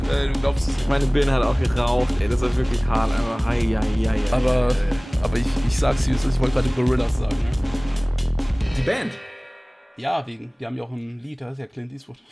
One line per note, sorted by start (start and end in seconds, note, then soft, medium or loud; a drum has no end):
0.00 0.50 E1 medium
0.00 snare medium
0.12 kick loud
0.12 closed hi-hat medium
0.34 snare loud
0.34 closed hi-hat medium
0.46 kick medium
0.56 1.43 E1 loud
0.56 kick loud
0.56 closed hi-hat medium
0.68 snare medium
0.78 closed hi-hat medium
0.89 snare soft
1.00 closed hi-hat medium
1.22 closed hi-hat medium
1.43 1.56 G1 medium
1.43 snare loud
1.43 closed hi-hat medium
1.55 1.62 E2 medium
1.65 2.25 E1 medium
1.65 kick loud
1.65 closed hi-hat medium
1.76 closed hi-hat soft
1.87 closed hi-hat medium
1.99 snare medium
2.09 snare loud
2.09 closed hi-hat medium
2.19 kick loud
2.30 3.22 E1 loud
2.30 kick loud
2.30 closed hi-hat medium
2.42 snare medium
2.52 kick loud
2.52 closed hi-hat medium
2.63 snare soft
2.74 closed hi-hat medium
2.95 snare loud
2.95 open hi-hat medium
3.07 snare medium
3.17 snare soft
3.17 closed hi-hat medium
3.39 3.98 E1 medium
3.39 kick loud
3.39 closed hi-hat medium
3.49 snare soft
3.60 kick medium
3.60 closed hi-hat medium
3.82 snare loud
3.82 closed hi-hat medium
3.95 kick medium
4.04 4.97 E1 loud
4.04 kick medium
4.04 closed hi-hat medium
4.16 snare medium
4.26 closed hi-hat medium
4.37 snare soft
4.48 closed hi-hat medium
4.70 closed hi-hat medium
4.91 snare loud
4.91 closed hi-hat medium
5.13 5.72 E1 loud
5.13 kick loud
5.13 closed hi-hat medium
5.24 closed hi-hat soft
5.35 closed hi-hat medium
5.45 snare medium
5.56 snare loud
5.56 closed hi-hat medium
5.67 kick medium
5.78 6.70 E1 loud
5.78 kick medium
5.78 closed hi-hat medium
5.90 snare medium
5.99 kick loud
5.99 closed hi-hat medium
6.12 snare soft
6.21 closed hi-hat medium
6.44 snare loud
6.44 open hi-hat medium
6.54 snare soft
6.65 snare soft
6.65 closed hi-hat medium
6.87 7.46 E1 medium
6.87 kick loud
6.87 closed hi-hat medium
6.98 snare soft
7.09 kick medium
7.09 closed hi-hat medium
7.31 snare loud
7.31 closed hi-hat loud
7.41 kick loud
7.52 8.39 E1 loud
7.52 kick loud
7.52 closed hi-hat medium
7.64 snare medium
7.74 snare loud
7.74 closed hi-hat medium
7.85 snare soft
7.96 closed hi-hat medium
8.18 closed hi-hat medium
8.39 8.53 D1 loud
8.39 snare loud
8.39 closed hi-hat medium
8.50 kick medium
8.60 8.81 E1 medium
8.60 kick loud
8.60 crash medium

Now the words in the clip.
äh, du glaubst es nicht. Meine Birne hat auch geraucht, ey, das war wirklich hart, aber hei, hei, hei, hei Aber, hei, hei. aber ich, ich sag's dir, ich wollte gerade Gorillas sagen, ne? Die Band? Ja, wegen, die haben ja auch ein Lied, das ist ja Clint Eastwood.